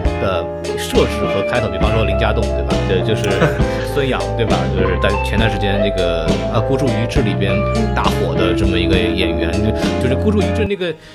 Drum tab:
HH |x-xx-xx-xx-x|x-xx-xx-xx-x|x-xx-xx-xx-x|
SD |---o-----o--|---o-----o--|---o-o---o--|
BD |o-----o-----|o-----o-----|o----oo-----|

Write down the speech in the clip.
的。设置和开头，比方说林家栋，对吧？对就是孙杨，对吧？就是在前段时间那个啊《孤注一掷》里边大火的这么一个演员，就就是《孤注一掷》那个